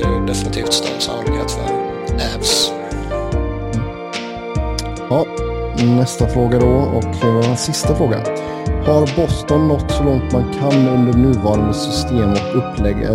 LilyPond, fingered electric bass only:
\new Staff \with { instrumentName = "Fingered electric bass" } { \clef bass \time 4/4 \key g \minor \tempo 4 = 73 g,,8. r8. bes,,8 r8 g,,8 r8 aes,,8 | g,,8. r8. a,,8 r8 bes,,8 r8 fis,,8 | f,8. r8. a,8 r8 f,8 r8 e,8 | ees,8. r8. f,8 d,16 r16 ees,8 r8 aes,,8 | }